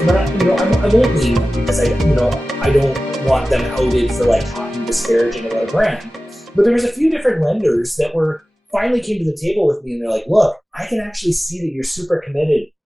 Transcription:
Already playing: string section C3 G3 A#3 D#4 G4, marimba A#3 D#4 G4 C5
0.08 clean electric guitar D#4 C5, kick, low conga, shaker
0.27 high conga, shaker
0.40 marimba A#3 D#4 G4 C5, clean electric guitar D4 A#4, cross-stick, high conga, shaker
0.58 clean electric guitar D#4 C5, cross-stick, shaker
0.72 fingered electric bass A#1, clean electric guitar D#4 A#4, kick, shaker
0.90 shaker
1.04 marimba A#3 D#4 G4 C5, clean electric guitar D4 A#4, cross-stick, high conga, shaker
1.22 fingered electric bass C2, shaker
1.35 fingered electric bass A#1, clean electric guitar D#4 C5, kick, high conga, shaker
1.53 marimba A#3 D#4 G4 C5, shaker
1.67 fingered electric bass G1, string section D3 G3 A#4, marimba A#3 D4 G4 D5, clean electric guitar G4 D5, low conga, shaker
1.85 high conga, shaker
2.00 marimba A#3 D4 G4 D5, clean electric guitar D4 A#4, kick, low conga, shaker
2.18 shaker
2.32 clean electric guitar D#4 C5, high conga, shaker
2.49 marimba A#3 D4 G4 D5, clean electric guitar F4 D5, cross-stick, shaker
2.64 clean electric guitar G4 D5, kick, low conga, shaker
2.82 high conga, shaker
2.95 marimba A#3 D4 G4 D5, clean electric guitar D4 A#4, cross-stick, high conga, shaker
3.14 clean electric guitar D#4 C5, shaker
3.28 fingered electric bass A#1, clean electric guitar D4 A#4, kick, shaker
3.45 shaker
3.59 marimba A#3 D4 G4 D5, clean electric guitar D4 A#4, cross-stick, high conga, shaker
3.77 fingered electric bass G1, shaker
3.91 fingered electric bass A#1, kick, high conga, shaker
4.09 marimba A#3 D4 G4 D5, clean electric guitar A#3 G4, shaker
4.22 fingered electric bass G1, clean electric guitar D4 A#4, low conga, shaker
4.40 high conga, shaker
4.55 string section D#3 F4, marimba A#3 F4 G4 D#5, shaker
4.73 shaker
4.87 clean electric guitar D4 A#4, shaker
5.05 marimba A#3 F4 G4 D#5, clean electric guitar D#4 C5, cross-stick, shaker
5.19 clean electric guitar D#4 C5, shaker
5.37 shaker
5.50 marimba A#3 F4 G4 D#5, clean electric guitar D4 A#4, cross-stick, shaker
5.68 clean electric guitar D#4 C5, cross-stick, shaker
5.84 clean electric guitar D#4 A#4, shaker
6.01 shaker
6.14 marimba A#3 F4 G4 D#5, clean electric guitar D4 A#4, cross-stick, shaker
6.32 shaker
6.46 clean electric guitar D#4 C5, shaker
6.64 marimba A#3 F4 G4 D#5, shaker
6.78 clean electric guitar G4 D#5, shaker
6.96 shaker
7.10 string section C3 G#3 F4 G4, marimba G#3 F4 G4 C5, clean electric guitar C4 G#4, shaker
7.29 shaker
7.43 clean electric guitar D4 A#4, shaker
7.60 marimba G#3 F4 G4 C5, clean electric guitar D#4 C5, cross-stick, shaker
7.74 clean electric guitar F4 C5, shaker
7.93 shaker
8.06 marimba G#3 F4 G4 C5, clean electric guitar D4 A#4, cross-stick, shaker
8.24 clean electric guitar D#4 C5, shaker
8.39 clean electric guitar F4 A#4, shaker
8.56 shaker
8.70 marimba G#3 F4 G4 C5, clean electric guitar D4 A#4, cross-stick, shaker
8.88 shaker
9.01 cross-stick, shaker
9.19 marimba G#3 F4 G4 C5, clean electric guitar C4 G#4, shaker
9.33 clean electric guitar D4 A#4, shaker
9.51 shaker

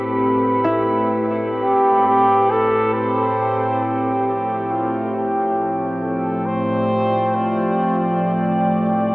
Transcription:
Already playing: ambient pad A2 A3 C4 G4 A4, glass harmonica B4 B5
0.64 harp E4
1.63 flugelhorn G4
2.07 flugelhorn G4
2.51 flugelhorn A4
2.94 glass harmonica G4 G5, flugelhorn C5
3.63 ambient pad A3
3.73 ambient pad F3
3.84 flugelhorn G4
4.27 flugelhorn G4
4.71 flugelhorn F4
5.14 flugelhorn G4
6.03 flugelhorn A4
6.12 ambient pad D5
6.46 flugelhorn C5
7.36 flugelhorn F4
8.24 flugelhorn G4

